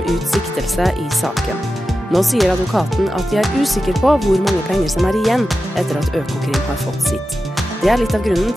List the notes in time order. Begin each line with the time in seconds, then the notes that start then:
Already playing: D3 F3 A3 F4 A4
0.07 D1 C3 A#4, open hi-hat
0.21 D3, closed hi-hat
0.33 D2 F3 A4, kick, clap, closed hi-hat
0.47 E3
0.60 D1 C3, open hi-hat
0.72 D1 G3, closed hi-hat
0.84 A#1 A#2 G3 A#3 G4 A4, kick, closed hi-hat
0.98 A#2
1.11 A#2, clap, open hi-hat
1.24 A#2, closed hi-hat
1.36 A#1 D3 G4, kick, clap, closed hi-hat
1.50 F3, closed hi-hat
1.63 A#2 D3, open hi-hat
1.76 A#2, closed hi-hat
1.88 A#1 A#3 G4, kick, closed hi-hat
2.02 A#2
2.15 A2 A#2, open hi-hat
2.28 A#2, closed hi-hat
2.41 A#1 D3, kick, clap, closed hi-hat
2.54 C3, closed hi-hat
2.67 A2 A#2, open hi-hat
2.80 A#2 E3, closed hi-hat
2.91 D2 D3 F3 A3 A4, kick, closed hi-hat
3.05 D2
3.17 D1 D3 F4, open hi-hat
3.31 D3, closed hi-hat
3.43 D2 F3 G4, kick, clap, closed hi-hat
3.57 A3, closed hi-hat
3.70 D1 F3, open hi-hat
3.83 D3, closed hi-hat
3.94 D2 D4 A4, kick, closed hi-hat
4.09 D2
4.22 D1 C3, open hi-hat
4.34 D3, closed hi-hat
4.46 D2 F3 A4, kick, clap, closed hi-hat
4.61 E3
4.72 D1 C3 D5, open hi-hat
4.86 D1 G3, closed hi-hat
4.98 C2 C3 E3 G3 E4 G4 C5, kick, closed hi-hat
5.12 C2
5.25 C3, clap, open hi-hat
5.38 C3, closed hi-hat
5.51 C2 E3, kick, clap, closed hi-hat
5.64 G3, closed hi-hat
5.77 C3 E3, open hi-hat
5.90 C3, closed hi-hat
6.03 C2 C4, kick, closed hi-hat
6.16 C2
6.29 A#2 C3, open hi-hat
6.41 C3, closed hi-hat
6.53 C2 E3 D5, kick, clap, closed hi-hat
6.67 D3
6.80 A#2 C3, open hi-hat
6.93 C3 E3, closed hi-hat
7.05 D2 D3 F3 A3 F4 A4 D5, kick, closed hi-hat
7.19 D2
7.32 D1 D3, open hi-hat
7.45 D3, closed hi-hat
7.58 D2 F3, kick, clap, closed hi-hat
7.71 A3, closed hi-hat
7.82 D1 F3 C5, open hi-hat
7.97 D3, closed hi-hat
8.09 D2 D4, kick, closed hi-hat
8.23 D2
8.35 D1 C3, open hi-hat
8.48 D3, closed hi-hat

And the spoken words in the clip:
ut siktelse i saken. Nå sier advokaten at de er usikre på hvor mange penger som er igjen etter at Økokrim har fått sitt. Det er litt av grunnen